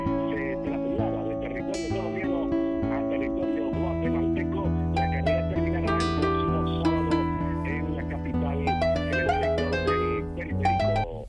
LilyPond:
<<
  \new Staff \with { instrumentName = "Resonator guitar played with a steel bar" } { \time 12/8 \key e \dorian \tempo 4. = 65 e'4. r1 r8 | r2 g''8 e''4 g'8 g'4 e'8 e'8~ | e'4. r8 g''16 e''16 d''16 c''16 g''16 e''16 d''16 c''16 gis'8 r8. g''16 e''16 g''16 | }
  \new Staff \with { instrumentName = "Steel-string acoustic guitar" } { \time 12/8 \key e \dorian << { <e cis'>8 cis'8 cis'8 cis'4 cis'16 e'16 g'8 cis'8 e'8 cis'4 e'8 | e'8 b8 d'8 b4 d'8 e'8 a16 b16 d'8 b4 d'8 | d'8 b8 d'8 b4 d'8 gis'8 b8 d'2 | } \\ { a,4. a,4. a,4. a,4. | e,4. e,4. e,4. e,4. | e,4. e,4. e,4. e,8 fis,8 gis,8 | } >> }
>>